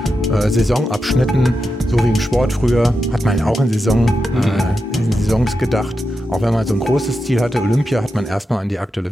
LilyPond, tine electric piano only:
\new Staff \with { instrumentName = "Tine electric piano" } { \time 4/4 \key bes \lydian \tempo 4 = 86 <bes d' f' a'>4. <bes d' f' a'>2~ <bes d' f' a'>8 | <bes c' ees' g'>4. <a c' e' g'>2~ <a c' e' g'>8 | <c' d' f' g'>4. <c' d' f' g'>2~ <c' d' f' g'>8 | }